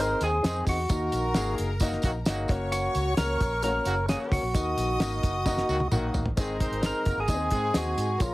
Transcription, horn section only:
0.22 D#3 G#3 C4 G#4
0.44 D#3 G#3 C4 G#4
1.82 D#3 F#3 A#3 F#4
2.04 D#3 F#3 A#3 F#4
2.27 C#3 F#3 A#3 F#4
3.63 C#3 F#3 A#3 F#4
3.86 C#3 F#3 A#3 F#4
4.09 C#3 F#3 A#3 F#4
5.47 D#3 F#3 A#3 F#4
5.70 D#3 F#3 A#3 F#4
5.92 D#3 F#3 A#3 F#4
6.37 D#3 G#3 C4 G#4
6.60 G#3 C4 D#4 C5
7.06 A#3 F#4 A#4
7.28 D#3 G#3 C4 G#4
7.51 D#3 G#3 C4 G#4

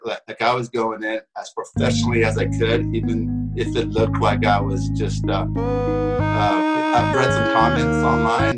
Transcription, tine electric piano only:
1.76 A#3
2.40 C#4
2.72 D#4
3.03 B3
3.67 D#4
3.98 C#4
4.30 B3
4.61 C#4
5.24 D#4
5.56 C#4
5.87 D#4
6.51 D#4
7.14 G#4
7.45 E4
7.77 D#4
8.39 E4

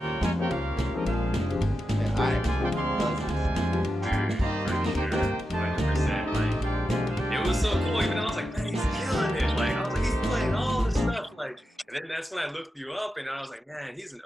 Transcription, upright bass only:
Already playing: D#2
0.21 F2
0.50 C#2
0.77 C2
0.94 muted upright bass stroke
1.05 A#1
1.34 F1
1.61 G1
1.78 muted upright bass stroke
1.89 G#1
2.17 A#1
2.44 C2
2.71 D2
2.98 D#2
3.27 D2
3.55 F2
3.83 G2
4.11 G#2
4.39 G2
4.66 F2
4.94 D#2
5.22 G2
5.39 muted upright bass stroke
5.50 F2
5.78 D2
6.05 C2
6.23 muted upright bass stroke
6.32 A1
6.60 A#1
6.89 B1
7.17 C2
7.45 A#1
7.62 muted upright bass stroke
7.73 F2
8.00 G2
8.28 A2
8.46 muted upright bass stroke
8.57 A#2
8.84 G2
9.12 D#2
9.40 D2
9.67 C2
9.95 F1
10.22 A1
10.50 G1
10.78 A1
10.96 A#1

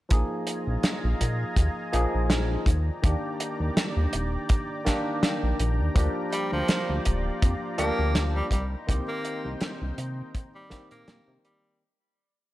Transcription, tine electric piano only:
0.09 F3 A#3 D#4 G#4
1.92 F3 A#3 D#4 G#4
3.02 D#3 A#3 D4 G4
4.84 D#3 A#3 D4 G4
5.94 F3 A#3 D4 G4
7.78 F3 A#3 D4 G4
8.87 D#3 A#3 C4 G4
10.69 D#3 A#3 C4 G4

